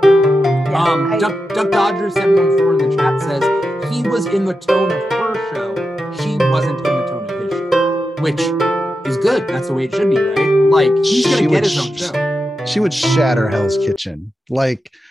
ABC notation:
X:1
M:4/4
L:1/16
Q:1/4=69
K:F
V:1 name="Lute"
G2 F2 E4 F2 G4 A2 | B6 c2 B6 c2 | d4 c4 A2 z6 | G4 F4 D4 E4 |]
V:2 name="Lute" clef=bass
E, D, C, D, E,2 F, G, A,2 G, F, E, D, C, E, | G, F, D, E, F,2 G, A, B, A, G, F, E, D, C, E, | F,2 G, F, E,2 D, E, F,2 G, A, F,2 G, A, | D,2 E,2 D,4 D,2 =B,,2 C,2 G,2 |]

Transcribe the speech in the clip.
yeah um I- Duck Duck Dodger 714 in the chat says he was in the tone of her show. She wasn't in the tone of his show, which is good. That's the way it should be, right? Like he's gonna get would his own sh- show. She would shatter Hell's Kitchen, like,